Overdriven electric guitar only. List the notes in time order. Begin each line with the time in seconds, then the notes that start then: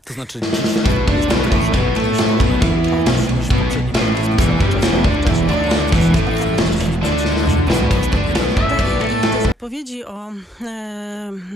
0.85 B2 B3
1.07 D3 D4
1.29 B2 B3
1.51 A2 A3
1.73 B2 B3
1.95 A3 A4
2.40 B2 B3
2.61 E3 E4
3.07 B2
3.28 B2
3.50 B2 B3
3.72 B2
3.94 A2 A3
4.38 E2 E3
4.60 G2 G3
4.83 E2 E3
5.04 D3 D4
5.26 E2 E3
5.48 D3 D4
5.92 E2 E3
6.13 A2 A3
6.58 E2
6.80 E2
7.02 D3 D4
7.68 B2 B3
7.90 B2 B3
8.12 D3 D4
8.34 B2 B3
8.56 A2 A3
8.79 B2 B3
9.01 A3 A4
9.45 B2 B3